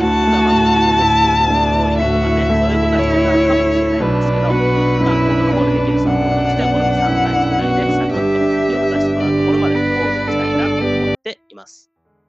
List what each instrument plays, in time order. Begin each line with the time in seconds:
Already playing: grand piano E4
0.00 double bass D2, grand piano D2, cello F#4, violin A5
0.27 grand piano A3
0.52 grand piano A2
0.76 grand piano E4
1.01 grand piano A2, cello E4
1.25 grand piano E4
1.50 grand piano A3, cello D4
1.76 grand piano E4
1.98 grand piano A2, cello F#4, violin E5
2.25 grand piano E4
2.50 grand piano A3, cello E4
2.75 grand piano E4
2.99 grand piano A2, violin C#5
3.24 grand piano E4
3.49 grand piano A3
3.75 grand piano E4
4.00 grand piano B1, double bass B1, cello D4, violin B4
4.25 grand piano D4
4.51 grand piano B3, cello F#4
4.76 grand piano D4
5.00 grand piano F#2, cello E4
5.27 grand piano D4
5.52 grand piano B3, cello D4
5.79 grand piano D4
6.05 grand piano F#2, cello D4, violin F#5
6.32 grand piano D4
6.58 grand piano B3
6.83 grand piano D4
7.08 grand piano F#2, cello E4
7.36 grand piano D4
7.60 grand piano B3, cello F#4
7.88 grand piano D4
8.14 double bass G1, grand piano G2, cello G4, violin E5
8.41 grand piano D4
8.68 grand piano B3
8.95 grand piano D4
9.20 grand piano D3, cello G4, violin D5
9.48 grand piano D4
9.74 grand piano B3, cello B4
10.02 grand piano D4
10.28 grand piano D3, cello A4
10.55 grand piano D4
10.81 grand piano B3, cello G4
11.07 grand piano D4